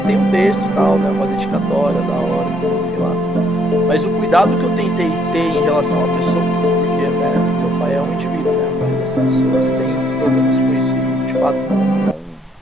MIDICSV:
0, 0, Header, 1, 3, 480
1, 0, Start_track
1, 0, Tempo, 727273
1, 42, Time_signature, 4, 2, 24, 8
1, 7993, End_track
2, 0, Start_track
2, 0, Title_t, "String section"
2, 0, Program_c, 0, 48
2, 0, Note_on_c, 0, 67, 67
2, 36, Note_on_c, 0, 59, 54
2, 39, Note_on_c, 0, 50, 58
2, 982, Note_off_c, 0, 67, 0
2, 995, Note_off_c, 0, 59, 0
2, 996, Note_off_c, 0, 50, 0
2, 1012, Note_on_c, 0, 57, 57
2, 1012, Note_on_c, 0, 65, 68
2, 1014, Note_on_c, 0, 48, 64
2, 1963, Note_off_c, 0, 48, 0
2, 1964, Note_off_c, 0, 57, 0
2, 1964, Note_off_c, 0, 65, 0
2, 1971, Note_on_c, 0, 48, 64
2, 1972, Note_on_c, 0, 65, 74
2, 1976, Note_on_c, 0, 57, 58
2, 5785, Note_off_c, 0, 65, 0
2, 5787, Note_off_c, 0, 57, 0
2, 5809, Note_on_c, 0, 55, 64
2, 5810, Note_on_c, 0, 64, 73
2, 7698, Note_off_c, 0, 48, 0
2, 7704, Note_off_c, 0, 55, 0
2, 7705, Note_off_c, 0, 64, 0
2, 7731, Note_on_c, 0, 67, 66
2, 7734, Note_on_c, 0, 50, 62
2, 7736, Note_on_c, 0, 59, 57
2, 7993, Note_off_c, 0, 50, 0
2, 7993, Note_off_c, 0, 59, 0
2, 7993, Note_off_c, 0, 67, 0
2, 7993, End_track
3, 0, Start_track
3, 0, Title_t, "Kalimba"
3, 0, Program_c, 1, 108
3, 32, Note_on_c, 1, 55, 89
3, 283, Note_on_c, 1, 57, 62
3, 426, Note_off_c, 1, 55, 0
3, 516, Note_on_c, 1, 55, 73
3, 524, Note_off_c, 1, 57, 0
3, 525, Note_on_c, 1, 67, 66
3, 909, Note_off_c, 1, 55, 0
3, 1001, Note_on_c, 1, 53, 74
3, 1004, Note_on_c, 1, 57, 71
3, 1007, Note_off_c, 1, 67, 0
3, 1198, Note_off_c, 1, 53, 0
3, 1244, Note_on_c, 1, 53, 68
3, 1488, Note_off_c, 1, 57, 0
3, 1733, Note_on_c, 1, 69, 63
3, 1829, Note_off_c, 1, 53, 0
3, 1970, Note_on_c, 1, 53, 84
3, 1972, Note_off_c, 1, 69, 0
3, 2165, Note_off_c, 1, 53, 0
3, 2212, Note_on_c, 1, 53, 76
3, 2217, Note_on_c, 1, 57, 70
3, 2454, Note_on_c, 1, 69, 74
3, 2455, Note_off_c, 1, 57, 0
3, 2794, Note_off_c, 1, 53, 0
3, 2933, Note_on_c, 1, 53, 84
3, 2934, Note_off_c, 1, 69, 0
3, 2936, Note_on_c, 1, 57, 77
3, 3127, Note_off_c, 1, 53, 0
3, 3415, Note_off_c, 1, 57, 0
3, 3661, Note_on_c, 1, 69, 70
3, 3897, Note_off_c, 1, 69, 0
3, 3898, Note_on_c, 1, 53, 88
3, 4090, Note_off_c, 1, 53, 0
3, 4135, Note_on_c, 1, 53, 80
3, 4140, Note_on_c, 1, 57, 71
3, 4377, Note_off_c, 1, 57, 0
3, 4379, Note_on_c, 1, 69, 75
3, 4715, Note_off_c, 1, 53, 0
3, 4850, Note_on_c, 1, 53, 84
3, 4856, Note_off_c, 1, 69, 0
3, 4859, Note_on_c, 1, 57, 80
3, 5045, Note_off_c, 1, 53, 0
3, 5335, Note_off_c, 1, 57, 0
3, 5580, Note_on_c, 1, 69, 76
3, 5815, Note_off_c, 1, 69, 0
3, 5815, Note_on_c, 1, 48, 86
3, 6006, Note_off_c, 1, 48, 0
3, 6052, Note_on_c, 1, 48, 80
3, 6052, Note_on_c, 1, 60, 69
3, 6290, Note_off_c, 1, 60, 0
3, 6291, Note_on_c, 1, 72, 69
3, 6630, Note_off_c, 1, 48, 0
3, 6765, Note_on_c, 1, 48, 85
3, 6769, Note_off_c, 1, 72, 0
3, 6772, Note_on_c, 1, 60, 81
3, 6959, Note_off_c, 1, 48, 0
3, 7248, Note_off_c, 1, 60, 0
3, 7491, Note_on_c, 1, 72, 67
3, 7722, Note_on_c, 1, 55, 81
3, 7727, Note_off_c, 1, 72, 0
3, 7916, Note_off_c, 1, 55, 0
3, 7962, Note_on_c, 1, 55, 74
3, 7968, Note_on_c, 1, 57, 67
3, 7993, Note_off_c, 1, 55, 0
3, 7993, Note_off_c, 1, 57, 0
3, 7993, End_track
0, 0, End_of_file